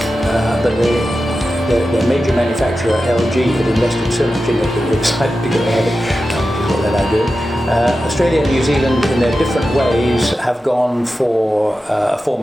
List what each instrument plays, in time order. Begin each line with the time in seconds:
Already playing: picked electric bass D1, overdriven electric guitar D2 A2 D3 A3 F4, lead electric guitar D5
0.23 picked electric bass D1, lead electric guitar D5, kick, open hi-hat
0.39 lead electric guitar D5
0.52 picked electric bass D1, open hi-hat
0.71 lead electric guitar C5
0.81 picked electric bass D1, overdriven electric guitar D2 A2 D3 A3 F4, snare, open hi-hat
0.85 lead electric guitar D5
1.11 picked electric bass D#1, snare, open hi-hat
1.28 snare
1.40 picked electric bass F1, overdriven electric guitar F2 C3 F3 G#3 C4 F4, kick, open hi-hat
1.70 picked electric bass F1, kick, open hi-hat
1.99 picked electric bass F1, snare, open hi-hat
2.28 overdriven electric guitar F3 G#3 C4 F4, kick, open hi-hat
2.32 overdriven electric guitar F2 C3
2.58 picked electric bass F1, kick, open hi-hat
2.88 picked electric bass F1, lead electric guitar C6, open hi-hat
3.02 lead electric guitar F5
3.16 picked electric bass F1, overdriven electric guitar F2 C3 F3 G#3 C4 F4, lead electric guitar D5, snare, open hi-hat
3.33 lead electric guitar C5
3.45 picked electric bass C2, lead electric guitar F4, open hi-hat
3.63 snare
3.74 picked electric bass A#1, overdriven electric guitar A#2 F3 A#3 C#4 F4 A#4, lead electric guitar F4, kick, crash
4.05 picked electric bass A#1, kick, open hi-hat
4.33 picked electric bass A#1, snare, open hi-hat
4.64 overdriven electric guitar A#2 F3 A#3 C#4 F4 A#4, kick, open hi-hat
4.93 picked electric bass A#1, kick, open hi-hat
5.21 picked electric bass A#1, open hi-hat
5.49 picked electric bass A#1, overdriven electric guitar A#2 F3 A#3 C#4 F4, lead electric guitar A#4, open hi-hat
5.53 overdriven electric guitar A#4, snare
5.67 lead electric guitar F5
5.79 picked electric bass A#1, open hi-hat
5.95 lead electric guitar G5
6.09 picked electric bass D#1, overdriven electric guitar D#2 A#2 D#3 G3 G4, kick, open hi-hat
6.23 lead electric guitar A5
6.37 picked electric bass D#1, lead electric guitar D6, kick, open hi-hat
6.67 picked electric bass D#1, lead electric guitar A#5, snare, open hi-hat
6.97 overdriven electric guitar D#2 A#2 D#3 G3 G4, kick, open hi-hat
7.27 picked electric bass D#1, kick, open hi-hat
7.55 picked electric bass D#1, open hi-hat
7.85 picked electric bass D#1, overdriven electric guitar D#2 A#2 D#3 G3 G4, snare, open hi-hat
8.15 picked electric bass C2, open hi-hat
8.42 picked electric bass D1, overdriven electric guitar D2 A2 D3, string machine D3 F3 A3 F4 A4, kick, crash
8.47 overdriven electric guitar A3 F4
8.73 picked electric bass D1, lead electric guitar A5, kick, open hi-hat
8.89 lead electric guitar C6
9.03 picked electric bass D1, lead electric guitar G5, snare, open hi-hat
9.17 lead electric guitar A5
9.32 overdriven electric guitar D2 A2 D3 A3 F4, lead electric guitar C6, kick, open hi-hat
9.49 lead electric guitar G5
9.62 picked electric bass D1, lead electric guitar A5, kick, open hi-hat
9.79 lead electric guitar C6
9.91 picked electric bass D1, lead electric guitar G5, open hi-hat
10.20 picked electric bass D1, overdriven electric guitar D2 A2 D3 A3 F4, lead electric guitar D5, snare, open hi-hat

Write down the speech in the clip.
uh, but they, their, their, major manufacturer, LG, had invested so much in it that they decided to go ahead, um, which is what they're now doing. Uh, Australia and New Zealand, in their different ways, have gone for uh, a form